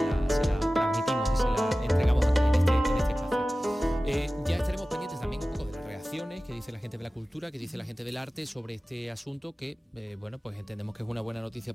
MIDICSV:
0, 0, Header, 1, 4, 480
1, 0, Start_track
1, 0, Tempo, 638298
1, 330, Time_signature, 4, 2, 24, 8
1, 8668, End_track
2, 0, Start_track
2, 0, Title_t, "Kora"
2, 0, Program_c, 0, 46
2, 0, Note_on_c, 0, 50, 76
2, 0, Note_on_c, 0, 52, 67
2, 0, Note_on_c, 0, 56, 85
2, 0, Note_on_c, 0, 59, 101
2, 0, Note_on_c, 0, 62, 105
2, 211, Note_off_c, 0, 50, 0
2, 220, Note_on_c, 0, 50, 84
2, 247, Note_off_c, 0, 52, 0
2, 247, Note_off_c, 0, 56, 0
2, 368, Note_off_c, 0, 50, 0
2, 459, Note_on_c, 0, 64, 81
2, 564, Note_off_c, 0, 64, 0
2, 567, Note_on_c, 0, 64, 105
2, 629, Note_off_c, 0, 62, 0
2, 807, Note_on_c, 0, 60, 98
2, 852, Note_off_c, 0, 59, 0
2, 1046, Note_on_c, 0, 59, 71
2, 1091, Note_off_c, 0, 60, 0
2, 1180, Note_on_c, 0, 57, 73
2, 1421, Note_on_c, 0, 50, 73
2, 1664, Note_on_c, 0, 62, 77
2, 1745, Note_off_c, 0, 64, 0
2, 1769, Note_off_c, 0, 62, 0
2, 1772, Note_on_c, 0, 62, 103
2, 2011, Note_on_c, 0, 60, 113
2, 2056, Note_off_c, 0, 59, 0
2, 2249, Note_off_c, 0, 62, 0
2, 2252, Note_on_c, 0, 62, 89
2, 2287, Note_off_c, 0, 50, 0
2, 2494, Note_on_c, 0, 59, 97
2, 2539, Note_off_c, 0, 60, 0
2, 2681, Note_off_c, 0, 57, 0
2, 2736, Note_on_c, 0, 56, 79
2, 2870, Note_on_c, 0, 52, 73
2, 3109, Note_on_c, 0, 50, 69
2, 3127, Note_off_c, 0, 52, 0
2, 3127, Note_off_c, 0, 56, 0
2, 3345, Note_off_c, 0, 62, 0
2, 3348, Note_on_c, 0, 62, 71
2, 3451, Note_off_c, 0, 62, 0
2, 3454, Note_on_c, 0, 62, 97
2, 3691, Note_off_c, 0, 59, 0
2, 3694, Note_on_c, 0, 59, 97
2, 3936, Note_on_c, 0, 56, 73
2, 4068, Note_on_c, 0, 52, 70
2, 4207, Note_off_c, 0, 52, 0
2, 4207, Note_off_c, 0, 56, 0
2, 4208, Note_off_c, 0, 50, 0
2, 4309, Note_on_c, 0, 50, 70
2, 4546, Note_off_c, 0, 62, 0
2, 4549, Note_on_c, 0, 62, 70
2, 4647, Note_off_c, 0, 62, 0
2, 4650, Note_on_c, 0, 62, 91
2, 4892, Note_on_c, 0, 60, 90
2, 4937, Note_off_c, 0, 59, 0
2, 5132, Note_on_c, 0, 57, 70
2, 5266, Note_on_c, 0, 53, 64
2, 5496, Note_off_c, 0, 50, 0
2, 5505, Note_on_c, 0, 50, 62
2, 5527, Note_off_c, 0, 53, 0
2, 5741, Note_off_c, 0, 62, 0
2, 5744, Note_on_c, 0, 62, 59
2, 5846, Note_off_c, 0, 62, 0
2, 5849, Note_on_c, 0, 62, 86
2, 6127, Note_off_c, 0, 50, 0
2, 6245, Note_off_c, 0, 60, 0
2, 6634, Note_off_c, 0, 57, 0
2, 7112, Note_off_c, 0, 62, 0
2, 8668, End_track
3, 0, Start_track
3, 0, Title_t, "Sub bass"
3, 0, Program_c, 1, 38
3, 87, Note_on_c, 1, 28, 105
3, 185, Note_off_c, 1, 28, 0
3, 223, Note_on_c, 1, 28, 83
3, 300, Note_off_c, 1, 28, 0
3, 327, Note_on_c, 1, 28, 95
3, 425, Note_off_c, 1, 28, 0
3, 944, Note_on_c, 1, 28, 100
3, 1050, Note_on_c, 1, 26, 105
3, 1062, Note_off_c, 1, 28, 0
3, 1147, Note_off_c, 1, 26, 0
3, 1425, Note_on_c, 1, 41, 89
3, 1500, Note_off_c, 1, 41, 0
3, 1529, Note_on_c, 1, 36, 97
3, 1904, Note_on_c, 1, 41, 105
3, 1916, Note_off_c, 1, 36, 0
3, 2010, Note_on_c, 1, 36, 92
3, 2022, Note_off_c, 1, 41, 0
3, 2107, Note_off_c, 1, 36, 0
3, 2145, Note_on_c, 1, 26, 102
3, 2221, Note_off_c, 1, 26, 0
3, 2252, Note_on_c, 1, 28, 88
3, 2348, Note_off_c, 1, 28, 0
3, 2870, Note_on_c, 1, 28, 102
3, 2978, Note_on_c, 1, 26, 103
3, 2989, Note_off_c, 1, 28, 0
3, 3070, Note_off_c, 1, 26, 0
3, 3352, Note_on_c, 1, 40, 80
3, 3424, Note_off_c, 1, 40, 0
3, 3452, Note_on_c, 1, 35, 100
3, 3548, Note_off_c, 1, 35, 0
3, 3933, Note_on_c, 1, 28, 93
3, 4028, Note_off_c, 1, 28, 0
3, 4069, Note_on_c, 1, 28, 84
3, 4143, Note_off_c, 1, 28, 0
3, 4172, Note_on_c, 1, 28, 95
3, 4268, Note_off_c, 1, 28, 0
3, 4789, Note_on_c, 1, 28, 95
3, 4896, Note_on_c, 1, 26, 102
3, 4907, Note_off_c, 1, 28, 0
3, 4990, Note_off_c, 1, 26, 0
3, 5268, Note_on_c, 1, 40, 77
3, 5342, Note_off_c, 1, 40, 0
3, 5370, Note_on_c, 1, 35, 97
3, 5467, Note_off_c, 1, 35, 0
3, 5852, Note_on_c, 1, 28, 98
3, 5947, Note_off_c, 1, 28, 0
3, 5987, Note_on_c, 1, 28, 77
3, 6061, Note_off_c, 1, 28, 0
3, 8668, End_track
4, 0, Start_track
4, 0, Title_t, "Drums"
4, 85, Note_on_c, 9, 36, 60
4, 160, Note_off_c, 9, 36, 0
4, 222, Note_on_c, 9, 82, 72
4, 298, Note_off_c, 9, 82, 0
4, 325, Note_on_c, 9, 36, 112
4, 327, Note_on_c, 9, 42, 72
4, 328, Note_on_c, 9, 82, 53
4, 401, Note_off_c, 9, 36, 0
4, 403, Note_off_c, 9, 42, 0
4, 403, Note_off_c, 9, 82, 0
4, 463, Note_on_c, 9, 42, 47
4, 463, Note_on_c, 9, 82, 34
4, 538, Note_off_c, 9, 42, 0
4, 538, Note_off_c, 9, 82, 0
4, 705, Note_on_c, 9, 42, 33
4, 706, Note_on_c, 9, 82, 69
4, 780, Note_off_c, 9, 42, 0
4, 781, Note_off_c, 9, 82, 0
4, 809, Note_on_c, 9, 42, 68
4, 810, Note_on_c, 9, 82, 55
4, 884, Note_off_c, 9, 42, 0
4, 885, Note_off_c, 9, 82, 0
4, 943, Note_on_c, 9, 42, 44
4, 943, Note_on_c, 9, 82, 33
4, 1018, Note_off_c, 9, 42, 0
4, 1018, Note_off_c, 9, 82, 0
4, 1185, Note_on_c, 9, 82, 66
4, 1260, Note_off_c, 9, 82, 0
4, 1287, Note_on_c, 9, 36, 58
4, 1290, Note_on_c, 9, 37, 63
4, 1290, Note_on_c, 9, 42, 69
4, 1290, Note_on_c, 9, 82, 56
4, 1362, Note_off_c, 9, 36, 0
4, 1365, Note_off_c, 9, 37, 0
4, 1365, Note_off_c, 9, 42, 0
4, 1366, Note_off_c, 9, 82, 0
4, 1426, Note_on_c, 9, 37, 55
4, 1426, Note_on_c, 9, 42, 45
4, 1426, Note_on_c, 9, 82, 32
4, 1501, Note_off_c, 9, 37, 0
4, 1501, Note_off_c, 9, 42, 0
4, 1502, Note_off_c, 9, 82, 0
4, 1528, Note_on_c, 9, 36, 110
4, 1603, Note_off_c, 9, 36, 0
4, 1667, Note_on_c, 9, 37, 63
4, 1667, Note_on_c, 9, 42, 33
4, 1667, Note_on_c, 9, 82, 64
4, 1742, Note_off_c, 9, 37, 0
4, 1742, Note_off_c, 9, 42, 0
4, 1743, Note_off_c, 9, 82, 0
4, 1772, Note_on_c, 9, 37, 80
4, 1772, Note_on_c, 9, 42, 66
4, 1772, Note_on_c, 9, 82, 51
4, 1847, Note_off_c, 9, 37, 0
4, 1847, Note_off_c, 9, 42, 0
4, 1848, Note_off_c, 9, 82, 0
4, 1907, Note_on_c, 9, 37, 83
4, 1907, Note_on_c, 9, 42, 53
4, 1907, Note_on_c, 9, 82, 37
4, 1982, Note_off_c, 9, 37, 0
4, 1982, Note_off_c, 9, 42, 0
4, 1982, Note_off_c, 9, 82, 0
4, 2012, Note_on_c, 9, 37, 96
4, 2087, Note_off_c, 9, 37, 0
4, 2145, Note_on_c, 9, 37, 92
4, 2146, Note_on_c, 9, 82, 68
4, 2220, Note_off_c, 9, 37, 0
4, 2221, Note_off_c, 9, 82, 0
4, 2251, Note_on_c, 9, 36, 111
4, 2252, Note_on_c, 9, 82, 49
4, 2326, Note_off_c, 9, 36, 0
4, 2327, Note_off_c, 9, 82, 0
4, 2386, Note_on_c, 9, 82, 31
4, 2461, Note_off_c, 9, 82, 0
4, 2627, Note_on_c, 9, 82, 67
4, 2703, Note_off_c, 9, 82, 0
4, 2732, Note_on_c, 9, 82, 53
4, 2807, Note_off_c, 9, 82, 0
4, 2869, Note_on_c, 9, 82, 31
4, 2944, Note_off_c, 9, 82, 0
4, 3106, Note_on_c, 9, 36, 102
4, 3107, Note_on_c, 9, 82, 61
4, 3181, Note_off_c, 9, 36, 0
4, 3182, Note_off_c, 9, 82, 0
4, 3215, Note_on_c, 9, 82, 50
4, 3291, Note_off_c, 9, 82, 0
4, 3351, Note_on_c, 9, 82, 31
4, 3426, Note_off_c, 9, 82, 0
4, 3452, Note_on_c, 9, 36, 103
4, 3528, Note_off_c, 9, 36, 0
4, 3591, Note_on_c, 9, 82, 60
4, 3666, Note_off_c, 9, 82, 0
4, 3694, Note_on_c, 9, 82, 50
4, 3769, Note_off_c, 9, 82, 0
4, 3829, Note_on_c, 9, 82, 33
4, 3904, Note_off_c, 9, 82, 0
4, 3933, Note_on_c, 9, 36, 60
4, 4008, Note_off_c, 9, 36, 0
4, 4070, Note_on_c, 9, 82, 65
4, 4145, Note_off_c, 9, 82, 0
4, 4173, Note_on_c, 9, 36, 109
4, 4175, Note_on_c, 9, 82, 51
4, 4248, Note_off_c, 9, 36, 0
4, 4250, Note_off_c, 9, 82, 0
4, 4309, Note_on_c, 9, 82, 32
4, 4384, Note_off_c, 9, 82, 0
4, 4547, Note_on_c, 9, 82, 63
4, 4622, Note_off_c, 9, 82, 0
4, 4652, Note_on_c, 9, 82, 51
4, 4727, Note_off_c, 9, 82, 0
4, 4786, Note_on_c, 9, 82, 31
4, 4861, Note_off_c, 9, 82, 0
4, 5027, Note_on_c, 9, 82, 58
4, 5102, Note_off_c, 9, 82, 0
4, 5130, Note_on_c, 9, 82, 54
4, 5205, Note_off_c, 9, 82, 0
4, 5264, Note_on_c, 9, 82, 30
4, 5340, Note_off_c, 9, 82, 0
4, 5370, Note_on_c, 9, 36, 104
4, 5445, Note_off_c, 9, 36, 0
4, 5506, Note_on_c, 9, 82, 58
4, 5581, Note_off_c, 9, 82, 0
4, 5610, Note_on_c, 9, 82, 47
4, 5686, Note_off_c, 9, 82, 0
4, 5747, Note_on_c, 9, 82, 33
4, 5822, Note_off_c, 9, 82, 0
4, 5984, Note_on_c, 9, 82, 62
4, 6059, Note_off_c, 9, 82, 0
4, 8668, End_track
0, 0, End_of_file